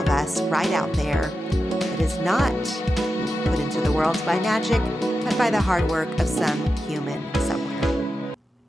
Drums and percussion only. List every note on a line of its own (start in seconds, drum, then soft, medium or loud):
0.06 kick loud
0.06 closed hi-hat medium
0.35 closed hi-hat medium
0.35 tambourine medium
0.55 closed hi-hat medium
0.64 snare loud
0.64 clap loud
0.64 closed hi-hat medium
0.64 tambourine medium
0.94 kick medium
0.94 open hi-hat medium
0.94 tambourine medium
1.13 kick medium
1.13 closed hi-hat medium
1.23 closed hi-hat medium
1.23 tambourine medium
1.52 kick medium
1.52 closed hi-hat medium
1.52 tambourine medium
1.71 closed hi-hat medium
1.81 snare loud
1.81 clap loud
1.81 closed hi-hat medium
1.81 tambourine loud
2.00 kick medium
2.10 closed hi-hat medium
2.10 tambourine medium
2.29 closed hi-hat medium
2.39 kick loud
2.39 closed hi-hat medium
2.68 closed hi-hat medium
2.68 tambourine medium
2.88 kick loud
2.88 closed hi-hat medium
2.97 snare loud
2.97 clap loud
2.97 closed hi-hat medium
2.97 tambourine loud
3.27 open hi-hat medium
3.27 tambourine medium
3.46 kick medium
3.46 closed hi-hat medium
3.56 closed hi-hat medium
3.56 tambourine medium
3.85 kick loud
3.85 closed hi-hat medium
3.85 tambourine medium
4.05 closed hi-hat medium
4.14 snare loud
4.14 clap loud
4.14 closed hi-hat medium
4.14 tambourine loud
4.44 closed hi-hat medium
4.44 tambourine medium
4.63 closed hi-hat medium
4.73 kick loud
4.73 closed hi-hat medium
5.02 closed hi-hat medium
5.02 tambourine medium
5.22 closed hi-hat medium
5.31 snare loud
5.31 clap loud
5.31 closed hi-hat medium
5.31 tambourine medium
5.60 kick medium
5.60 open hi-hat medium
5.60 tambourine medium
5.79 kick medium
5.79 closed hi-hat medium
5.89 closed hi-hat medium
5.89 tambourine medium
6.18 kick loud
6.18 closed hi-hat medium
6.18 tambourine medium
6.37 closed hi-hat medium
6.47 snare loud
6.47 clap loud
6.47 closed hi-hat medium
6.47 tambourine loud
6.66 kick loud
6.77 closed hi-hat medium
6.77 tambourine medium
6.96 closed hi-hat medium
7.35 kick loud
7.35 snare loud
7.35 crash medium
7.83 kick loud
7.83 snare loud